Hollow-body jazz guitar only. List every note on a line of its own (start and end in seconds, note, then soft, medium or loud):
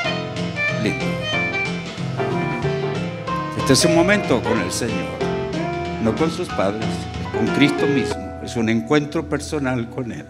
2.19 2.31 G4 loud
2.31 2.63 F4 medium
2.64 2.81 G4 medium
2.83 2.94 G4 medium
2.94 3.28 A4 medium
3.28 3.58 C5 loud
3.59 3.80 C5 medium
3.81 4.45 D#5 loud
4.46 4.86 C5 medium
4.89 5.20 A4 medium
5.21 5.53 G4 medium
5.54 6.14 F4 medium
7.34 7.46 G4 medium
7.48 7.78 F4 medium
7.78 8.12 G#4 loud